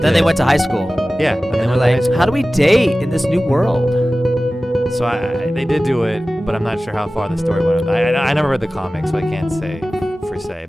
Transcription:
\new Staff \with { instrumentName = "Nylon-string guitar" } { \time 2/4 \key e \major \tempo 4 = 68 << { r32 cis''32 cis''32 cis''32 r32 fis''32 fis''32 fis''32 r32 dis''32 dis''32 dis''32 r32 cis''32 cis''32 cis''32 | r32 b'32 b'32 b'32 r32 dis''32 dis''32 dis''32 r32 cis''32 cis''32 cis''32 r32 cis''32 cis''32 cis''32 | r32 b'32 b'32 b'32 r32 b'32 b'32 b'32 r32 b'32 b'32 b'32 r32 b'32 b'32 b'32 | r32 gis'32 gis'32 gis'32 r32 fis'32 fis'32 fis'32 r32 gis'32 gis'32 gis'32 r32 a'32 a'32 a'32 |
r32 b'32 b'32 b'32 r32 b'32 b'32 b'32 r32 a'32 a'32 a'32 r32 a'32 a'32 a'32 | r32 fis'32 fis'32 fis'32 r32 e'32 e'32 e'32 r32 fis'32 fis'32 fis'32 r32 gis'32 gis'32 gis'32 | } \\ { fis,8 e'8 ais'8 e'8 | b,8 dis'8 fis8 dis'8 | b,8 e'8 b,8 dis'8 | e4 gis4 |
e4 fis4 | dis4 a4 | } >> }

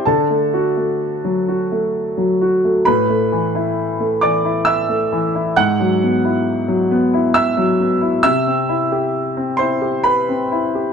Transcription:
<<
  \new Staff \with { instrumentName = "Grand piano" } { \time 3/4 \key d \lydian \tempo 4 = 66 <a' a''>2 r4 | <b' b''>4. <d'' d'''>8 <e'' e'''>4 | <fis'' fis'''>2 <e'' e'''>4 | <e'' e'''>4. <c'' c'''>8 <b' b''>4 | }
  \new Staff \with { instrumentName = "Grand piano" } { \time 3/4 \key d \lydian d16 a16 fis'16 a8 fis16 fis'16 a8 fis16 fis'16 a16 | a,16 a16 e16 e'8 a16 e16 e'8 a16 e16 e'16 | gis,16 fis16 b16 e'8 fis16 b16 e'8 fis16 b16 e'16 | c16 c'16 e'16 g'8 c'16 e'16 g'8 c'16 e'16 g'16 | }
>>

